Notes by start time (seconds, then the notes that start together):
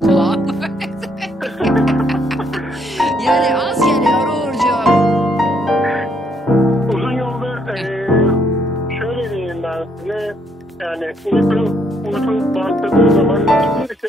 Already playing: A2
0.01 E3 G3
0.08 C#4
1.61 D2 D3 F3
1.66 C4
3.00 A#5
3.26 C5 F5 A5
3.77 E3 A3 D4
3.81 C6
4.06 A#5
4.60 B5
4.86 G2 D3 F3 A#3 F5 C6
5.39 A#5
5.67 A#4 D5 G5
6.47 C2 C3 E3 A#3
8.08 F2 C3 E3 A3
11.32 G2 D3 F3 A#3
12.13 C4
12.40 D4
12.69 F4
12.92 C2 G2 D3 E3
12.96 A3 A#3
13.48 D5 E5 A5